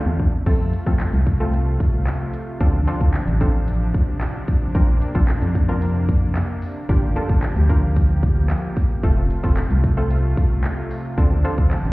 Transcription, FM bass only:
0.06 0.33 E2 medium
0.46 0.73 F2 loud
0.87 1.04 F2 medium
1.13 2.10 C2 medium
2.61 2.87 D2 loud
3.01 3.18 D2 medium
3.28 4.25 A1 medium
4.75 5.01 A#1 loud
5.15 5.33 A#1 medium
5.42 6.39 F2 medium
6.89 7.16 G1 loud
7.29 7.47 G1 medium
7.56 8.53 D2 medium
9.03 9.30 F1 loud
9.44 9.61 F1 medium
9.70 10.67 C2 medium
11.18 11.44 D2 loud
11.58 11.76 D2 medium
11.85 11.92 A1 medium

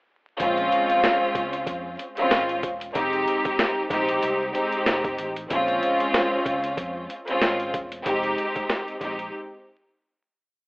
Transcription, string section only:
0.38 2.01 G#3 loud
0.38 2.01 C4 loud
0.38 2.01 C#4 loud
0.38 2.01 F4 loud
2.17 2.60 G#3 loud
2.17 2.60 C4 medium
2.17 2.60 C#4 medium
2.17 2.61 F4 loud
2.93 3.83 G#3 medium
2.93 3.83 C4 medium
2.93 3.84 D#4 medium
2.93 3.84 G4 loud
3.89 4.49 G#3 medium
3.89 4.50 C4 medium
3.89 4.50 D#4 medium
3.89 4.50 G4 loud
4.52 5.28 G#3 loud
4.52 5.28 C4 medium
4.52 5.29 D#4 medium
4.52 5.29 G4 loud
5.49 7.11 G#3 loud
5.49 7.12 C4 loud
5.49 7.12 C#4 loud
5.49 7.12 F4 loud
7.28 7.70 G#3 loud
7.28 7.71 C4 medium
7.28 7.71 C#4 medium
7.28 7.71 F4 loud
8.03 8.94 G#3 loud
8.03 8.94 C4 medium
8.03 8.94 D#4 medium
8.03 8.95 G4 loud
9.00 9.33 G#3 medium
9.00 9.33 C4 medium
9.00 9.33 D#4 medium
9.00 9.33 G4 loud

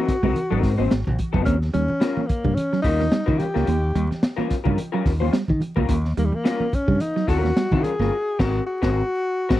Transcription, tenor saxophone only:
0.00 1.15 F#4 loud
1.46 1.58 C#4 medium
1.74 2.29 C#4 medium
2.27 2.56 A#3 medium
2.55 2.82 C#4 medium
2.82 3.40 D#4 loud
3.38 4.22 G4 loud
6.19 6.27 A#3 medium
6.25 6.36 G3 medium
6.35 6.76 A#3 loud
6.75 7.03 C#4 medium
7.01 7.30 D#4 medium
7.28 7.85 F#4 loud
7.83 8.41 G#4 loud
8.39 8.66 F#4 loud
8.67 9.59 F#4 loud

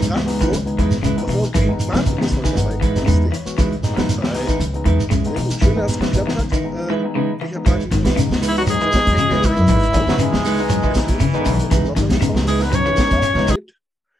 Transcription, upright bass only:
0.00 0.43 C#2 medium
0.52 0.74 C#2 medium
0.78 0.90 E2 medium
1.02 1.15 C#2 medium
1.27 1.40 B2 medium
1.41 muted upright bass stroke soft
1.55 1.66 G#1 loud
1.80 muted upright bass stroke soft
1.93 2.47 C#3 medium
2.56 2.99 G#1 medium
3.08 3.29 E2 medium
3.46 muted upright bass stroke soft
3.58 3.80 C#2 medium
3.97 4.51 C#2 medium
4.60 4.82 C#2 medium
4.86 4.97 E2 medium
5.12 5.23 C#2 medium
5.37 5.49 B2 medium
5.50 muted upright bass stroke soft
5.62 5.74 G#1 loud
5.87 muted upright bass stroke soft
6.00 6.54 C#3 medium
7.66 7.77 C#2 medium
7.91 8.03 G#1 medium
8.05 8.15 C#2 medium
8.16 muted upright bass stroke soft
8.29 8.83 C#2 medium
8.94 muted upright bass stroke soft
9.07 9.17 E2 medium
9.18 muted upright bass stroke soft
9.31 9.53 C#2 medium
9.57 9.67 F#2 medium
9.69 9.90 G#1 loud
9.94 10.06 G#1 medium
10.07 10.17 C#3 medium
10.33 11.07 C#2 medium
11.20 11.32 C#3 medium
11.33 muted upright bass stroke soft
11.46 11.57 B1 medium
11.71 11.83 C#2 medium
11.96 12.08 G#1 medium
12.10 12.20 C#2 medium
12.21 muted upright bass stroke soft
12.35 12.88 C#2 medium
12.98 muted upright bass stroke soft
13.11 13.21 E2 medium
13.22 muted upright bass stroke soft
13.35 13.56 C#2 loud

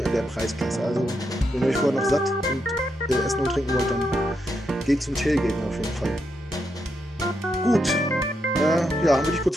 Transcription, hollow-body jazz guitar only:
0.06 0.25 F3 medium
0.06 0.25 A#3 medium
0.06 0.26 D4 medium
0.61 1.05 F3 medium
0.61 1.05 A#3 medium
0.61 1.05 D4 medium
1.62 2.06 G3 medium
1.62 2.06 A#3 medium
1.62 2.07 D#4 medium
4.12 4.32 F3 medium
4.12 4.33 A#3 medium
4.12 4.33 D4 medium
4.69 4.80 F3 medium
4.69 4.80 A#3 medium
4.69 4.80 D4 medium
5.37 5.81 F3 medium
5.37 5.81 A#3 medium
5.37 5.82 D4 medium
6.04 6.16 F3 medium
6.04 6.16 A#3 medium
6.04 6.16 D4 medium
7.74 8.19 D3 medium
7.74 8.19 F#3 medium
7.74 8.19 C4 medium
7.74 8.19 D#4 medium
8.55 9.07 D3 medium
8.55 9.07 F#3 medium
8.55 9.07 C4 medium
8.55 9.08 D#4 medium

